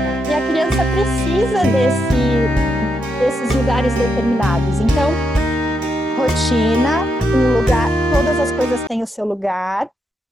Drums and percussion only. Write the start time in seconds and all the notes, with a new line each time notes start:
0.25 ride
0.71 cross-stick, ride
1.18 ride
1.64 ride
2.10 kick, ride
2.57 kick, ride
3.03 ride
3.49 cross-stick, ride
3.96 ride
4.42 ride
4.89 kick, ride
5.35 kick, ride
5.82 ride
6.28 cross-stick, ride
6.74 ride
7.20 ride
7.67 kick, ride
8.14 kick, ride
8.60 ride